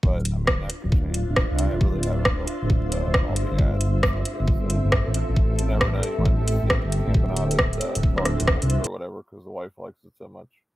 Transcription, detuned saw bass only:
X:1
M:4/4
L:1/16
Q:"Swing 16ths" 1/4=135
K:Dm
V:1 name="Detuned saw bass" clef=bass
D,,,6 z D,,,4 D,,,2 C,,2 D,,, | D,,,6 z D,,,4 D,,,2 G,,,2 G,,, | G,,,6 z G,,,4 G,,,2 A,,,2 A,,, | A,,,6 z A,,,4 A,,,2 G,,,2 A,,, |
D,,,6 z D,,,4 D,,,2 C,,2 z |]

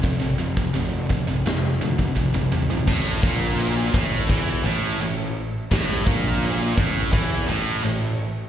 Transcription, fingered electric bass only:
X:1
M:4/4
L:1/8
Q:1/4=85
K:Am
V:1 name="Fingered electric bass" clef=bass
F,,, F,,, F,,, F,,, F,,, D,, F,,, A,,, | A,,, _B,,,2 A,,, E,, A,,, A,,, z | A,,, _B,,,2 A,,, E,, A,,, A,,, z |]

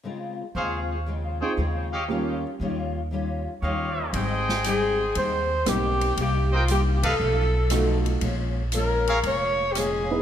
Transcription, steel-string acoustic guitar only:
X:1
M:4/4
L:1/8
Q:"Swing" 1/4=118
K:Ab
V:1 name="Steel-string acoustic guitar" clef=bass
[D,A,CF] z [D,A,CF] z [D,A,CF] z [D,A,CF] z | [E,G,DF] z [E,G,DF] z [E,G,DF] z [E,G,DF] z | [A,,G,CE] z [A,,G,CE] z [A,,G,CE] z [A,,G,CE] z | [C,G,B,E] z [C,G,B,E] z [=B,,^E,=A,^D] z [B,,E,A,D] z |
[B,,F,A,D] z [B,,F,A,D] z [B,,F,A,D] z [B,,F,A,D] z |]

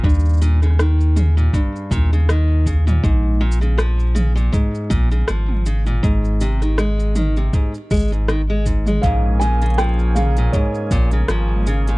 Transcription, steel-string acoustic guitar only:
X:1
M:4/4
L:1/16
Q:"Swing 16ths" 1/4=80
K:Bbdor
V:1 name="Steel-string acoustic guitar" clef=bass
G,,2 B,, D, E,2 D, B,, G,,2 B,, D, E,2 D, B,, | A,,2 B,, D, F,2 D, B,, A,,2 B,, D, F,2 D, B,, | A,,2 C, E, A,2 E, C, A,, z A, A,, E, A, A,, A, | A,,2 B,, D, F,2 D, B,, A,,2 B,, D, F,2 D, B,, |]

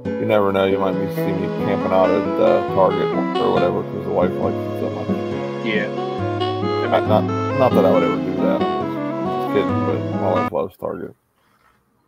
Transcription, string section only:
X:1
M:4/4
L:1/8
Q:1/4=137
K:C#phr
V:1 name="String section"
[A,CGB]8- | [A,CGB]6 [=CEFd]2 | [B,^Ec]8- | [B,^Ec]8 |
[A,FG^B]8 | [B,Ec]8 |]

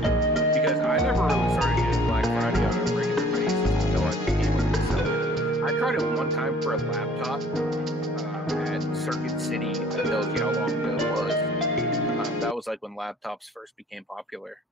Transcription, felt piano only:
X:1
M:4/4
L:1/8
Q:1/4=96
K:none
V:1 name="Felt piano"
[_E,_B,_A]3 [E,F,B,]4- [E,F,B,] | [_G,_A]3 G,4- G, | [_E,_B,_A]3 [E,B,F]4- [E,B,F] | [^D,B,^A]3 [D,B,_A]4- [D,B,A] |
[_E,_B,_A]3 [E,B,F]4- [E,B,F] |]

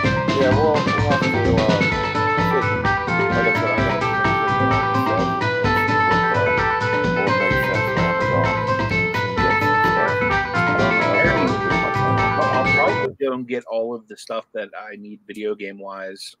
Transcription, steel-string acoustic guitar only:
X:1
M:4/4
L:1/16
Q:1/4=128
K:Gmix
V:1 name="Steel-string acoustic guitar"
C2 E2 E2 z4 C E C2 z2 | B,2 D2 D2 z B,2 z B, G B,2 D2 | C2 E2 E2 z C2 z C E C2 E2 | B,2 D2 D2 z B,2 z B, D B,2 D2 |
z2 E2 E2 z C2 z C E C2 E2 | B,2 D2 z3 B,2 z B, D B,2 D2 | z2 E2 E2 z C2 z C E C2 E2 |]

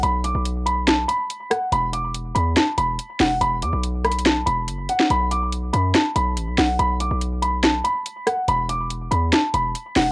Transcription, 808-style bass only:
X:1
M:4/4
L:1/16
Q:1/4=142
K:Bm
V:1 name="808-style bass" clef=bass
B,,,3 B,,,6- B,,, z6 | E,,,6 E,,2 z2 E,,,2 z2 E,,,2 | E,,,2 E,, B,,,6- B,,, E,,,2 F,,,2 z2 | B,,,6 F,,2 z2 B,,,2 A,,, B,,, B,,,2 |
B,,,3 B,,,6- B,,, z6 | E,,,6 E,,2 z2 E,,,2 z2 E,,,2 |]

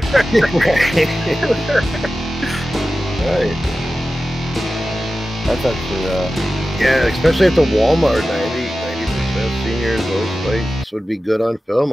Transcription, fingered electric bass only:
X:1
M:4/4
L:1/8
Q:1/4=66
K:Em
V:1 name="Fingered electric bass" clef=bass
E,,,2 A,,,2 E,,,2 G,,, E,,, | E,,,2 A,,,2 E,,,2 G,,, E,,, | C,,2 E,,2 C,,2 F,, C,, |]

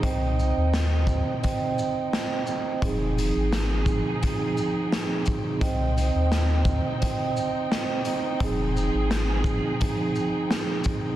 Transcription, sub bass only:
X:1
M:4/4
L:1/16
Q:"Swing 16ths" 1/4=86
K:Fm
V:1 name="Sub bass" clef=bass
C,,3 E,,4 z8 z | F,,,3 A,,,4 z8 z | C,,3 E,,4 z8 z | F,,,3 A,,,4 z8 z |]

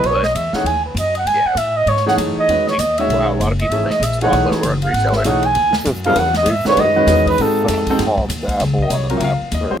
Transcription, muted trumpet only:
X:1
M:4/4
L:1/8
Q:"Swing" 1/4=196
K:E
V:1 name="Muted trumpet"
c d e f g B d f | g f e d c f z d- | d c d e2 z2 e- | e d e f2 z2 f- |
f e f g2 z2 =f | f d e c d3 B | A4 z4 | [K:Db] z8 |]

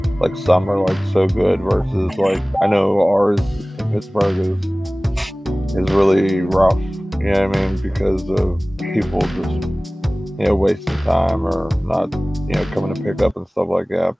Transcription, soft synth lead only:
X:1
M:4/4
L:1/16
Q:"Swing 16ths" 1/4=72
K:G
V:1 name="Soft synth lead"
z3 D2 z B,2 z A,3 z4 | z6 E2 z D D3 z3 | z2 B,2 z2 D2 z3 B,4- B, | z6 E2 z D D2 A,2 z2 |]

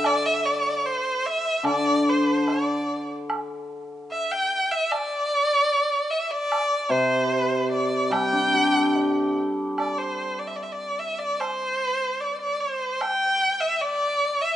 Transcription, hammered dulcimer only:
X:1
M:2/4
L:1/16
Q:1/4=74
K:none
V:1 name="Hammered dulcimer"
D,4 z4 | D,8- | D,4 z4 | z8 |
z2 C,6 | G, D G A d4- | d4 z4 | z8 |
z8 |]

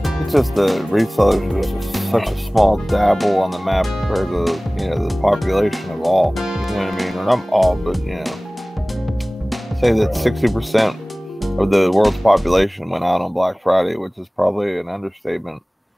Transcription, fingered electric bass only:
X:1
M:4/4
L:1/16
Q:"Swing 16ths" 1/4=95
K:Fm
V:1 name="Fingered electric bass" clef=bass
E,,2 B,,, z4 z G,,,2 G,,,2 G,,2 G,,,2 | F,,,4 z3 A,,, B,,,3 C,, z2 =D,,2 | z16 | F,,,4 z3 A,,, B,,,3 C,, z2 =D,,2 |
E,,2 B,,, z4 z G,,,2 z2 G,,, z E,,, =E,,, |]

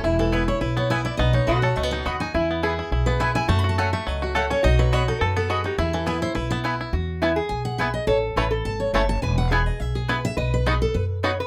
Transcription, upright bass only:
X:1
M:4/4
L:1/8
Q:"Swing" 1/4=209
K:E
V:1 name="Upright bass" clef=bass
E,,,4 B,,,4 | B,,,2 B,,,2 C,,2 D,,2 | E,,4 B,,,4 | F,,4 C,,4 |
B,,,4 F,,4 | E,,4 B,,,4 | E,,4 B,,,4 | A,,,2 A,,,2 G,,,2 F,,,2 |
E,,,4 B,,,4 | B,,,4 F,,4 |]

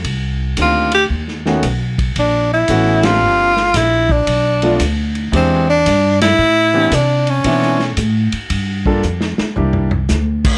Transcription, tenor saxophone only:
X:1
M:4/4
L:1/8
Q:"Swing" 1/4=114
K:Am
V:1 name="Tenor saxophone"
z2 F G z4 | D E2 F3 E D- | D2 z2 ^B, D2 E- | E2 D ^C3 z2 |
z8 |]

